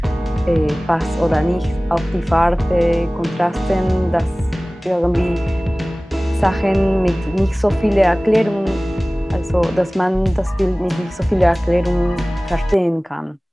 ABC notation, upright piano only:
X:1
M:4/4
L:1/8
Q:"Swing 16ths" 1/4=94
K:G#m
V:1 name="Upright piano"
[B,,G,A,D]2 z [B,,G,A,D] [G,A,B,D]3 z | [B,,G,A,D]3 [B,,G,A,D]4 z | [C,E,A,E]2 z [C,E,A,E] [C,E,A,E]3 z | [C,E,A,E]3 [C,E,A,E]4 z |
z8 |]